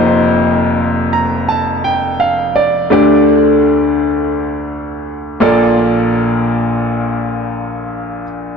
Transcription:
Already playing: F1 F2 A#3 D#4 F4 C5
1.13 A#5
1.49 A5
1.84 G5
2.20 F5
2.56 D5
2.90 D2 D3 A3 D4 G4 D5
5.40 A#1 A#2 A#3 F4 A4 D5

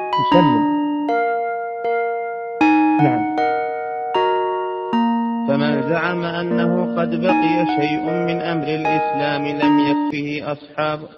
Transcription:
Already playing: F#4 D#5
0.13 B5
0.32 D4 A#5
1.09 A#4 F5
1.84 A#4 F5
2.61 D#4 G#5
2.99 F#5
3.38 A#4 D#5 F#5
4.15 F#4 A#4 D#5 A#5
4.93 A#3 A#5
5.72 A#4 D#5
6.51 A#3 A#4 D5
7.29 D#4 G#5
7.69 F#5
8.07 A#4 D#5
8.85 A#4 D#5 G#5
9.62 D4 A#5

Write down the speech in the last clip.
نسلم. نعم. فمن زعم أنه قد بقي شيء من أمر الإسلام لم يكفه أصحاب